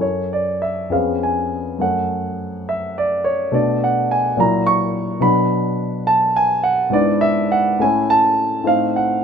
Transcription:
grand piano
Already playing: F#2
0.00 C#4 A4 C#5
0.33 D5
0.62 E5
0.90 F2 B3 C#4 G#4 F5
1.23 G#5
1.79 F#2 A3 C#4 A4 F#5
2.69 E5
2.98 D5
3.24 C#5
3.52 B2 A3 D4 F#4 D5
3.84 F#5
4.11 G#5
4.37 A#2 F#3 E4 F#4 A#5
4.67 C#6
5.20 B2 F#3 D4 F#4 B5
6.07 A5
6.36 G#5
6.64 F#5
6.90 G#2 B3 D4 E4 D5
7.21 E5
7.52 F#5
7.79 A2 A3 C#4 E4 G#5
8.10 A5
8.64 A2 A3 C4 D#4 F5
8.96 F#5

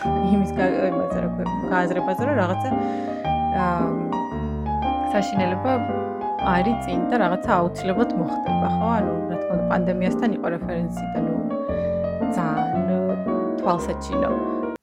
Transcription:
grand piano
Already playing: G5
0.05 D#2 G3
0.56 G3 C4 C#4 D#4 F4 F5
0.92 C#5
1.10 A#1 D#5
1.46 A#5
1.62 G3 C4 C#4 D#4 F4
1.99 G#5
2.19 G#2
2.53 G5
2.71 G#3 A#3 C4 D4 G4 F5
3.08 D#5
3.24 D#2 G5
3.59 C6
3.79 G#3 A#3 C4 D4 G4
4.12 A#5
4.31 D2
4.66 G#5
4.82 C4 D4 F4 G5
5.17 F5
5.35 G2 G#5
5.68 F5
5.88 G#3 B3 F4 G4
6.21 G#5
6.39 C2 G5
6.73 F5
6.92 A#3 C4 D4 D#4
7.26 D#5
7.44 G1
7.78 F5
7.95 A#3 C4 D4 D#4
8.28 G#5
8.46 F2 F3 G5
8.81 F5
8.98 G#3 D#4 F4 G4 D#5
9.34 D5
9.53 A#1
10.06 G#3 A#3 C4 D4 G4
10.61 A#1
10.97 F5
11.15 A3 A#3 C4 D4 D#5
11.50 C#5
11.68 F1 D5
12.04 D#5
12.20 A3 A#3 C4 D4 F5
12.57 F#5
12.73 F#2 E5
13.09 D#5
13.26 G#3 A#3 D#4 E4 F#4 C#5
13.63 C5
13.78 C#2 A#4
14.13 C#5
14.29 G#3 A#3 D#4 E4 F#4 C5
14.63 A#4

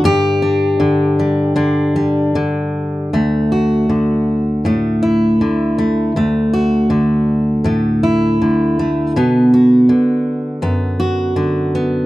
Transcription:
steel-string acoustic guitar
Already playing: D3
0.04 G2 G4
0.42 D4
0.80 D3
1.19 G3
1.56 D3 D4
1.96 G3
2.35 D3
3.13 D2 A3
3.52 F#4
3.89 D3
4.65 A2 A3
5.03 E4
5.41 D3
5.78 A3
6.16 D2 A3
6.53 F#4
6.90 D3
7.64 A2 A3
8.03 E4
8.42 D3
8.79 A3
9.16 B2 B3
9.54 F#4
9.89 D3
10.62 F#2 B3
11.00 F#4
11.36 D3
11.75 B3

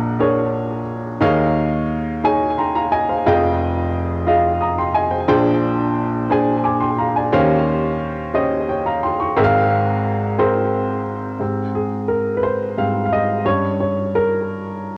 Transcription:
upright piano
Already playing: A#1 A#2 D4 G#4 A#4 F#5
0.19 D4 G#4 A#4 C#5
1.21 D#2 D#3 D#4 G#4 C#5 F5
2.24 D#4 G#4 C#5 G#5
2.58 G5 A#5 C6
2.75 F5 A#5
2.92 D#5 G#5
3.09 C5 F5
3.26 F1 F2 F4 G#4 D#5 G5
4.27 F4 G#4 D#5 F5
4.61 A#5 D#6
4.78 G5 C6
4.94 D#5 G#5
5.11 C5 G5
5.28 A#1 A#2 D4 G#4 C5 G5
6.30 D4 G#4 C5 G#5
6.64 G#5 D6
6.80 G5 C6
6.98 F5 A#5
7.16 D5 G#5
7.32 D#2 D#3 C#4 G4 C5 F5
8.34 C#4 G4 C5 D#5
8.69 C#5 G5
8.86 F5 A#5
9.03 G5 C6
9.20 G5 C#6
9.37 G#1 G#2 C4 G#4 A#4 E5
9.44 F5
10.38 C4 G#4 A#4 C5
11.39 G#2 C4 G4
11.75 G#4
12.08 A#4
12.37 B4
12.43 C5
12.77 G#2 G3 C4 F5
13.06 F5
13.13 D#5
13.45 G2 G3 C#4 C#5
13.80 C#5
14.15 A#4

